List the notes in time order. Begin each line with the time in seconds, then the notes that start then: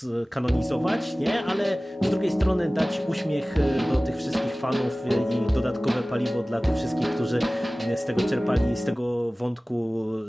0.47 E3 B3 C#5, kick, closed hi-hat
0.53 D#4
0.87 C#5, snare, closed hi-hat
1.25 G#4, snare, closed hi-hat
1.48 snare
1.64 C#5, closed hi-hat
2.01 F#3 G#3 C#5, closed hi-hat
2.07 D#4
2.41 G#4, kick, closed hi-hat
2.79 C#5, snare, closed hi-hat
2.99 closed hi-hat
3.17 C#5, closed hi-hat
3.55 E3 B3 G#4, kick, open hi-hat
3.61 D#4
3.78 snare
3.94 C#5, kick, closed hi-hat
4.33 C#5, snare, closed hi-hat
4.54 closed hi-hat
4.72 G#4, snare, closed hi-hat
5.09 G#3 A3 C#5, closed hi-hat
5.14 E4
5.31 closed hi-hat
5.49 C#5, kick, closed hi-hat
5.87 G#4, snare, closed hi-hat
6.25 C#5, closed hi-hat
6.63 E3 B3 C#5, kick, closed hi-hat
6.68 D#4
7.02 G#4, snare, closed hi-hat
7.40 C#5, snare, closed hi-hat
7.63 snare
7.80 C#5, closed hi-hat
8.17 F#3 G#3 G#4, closed hi-hat
8.22 D#4
8.56 C#5, kick, closed hi-hat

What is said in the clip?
kanonizować, nie? ale z drugiej strony dać uśmiech do tych wszystkich fanów i dodatkowe paliwo dla tych wszystkich, którzy z tego czerpali, z tego wątku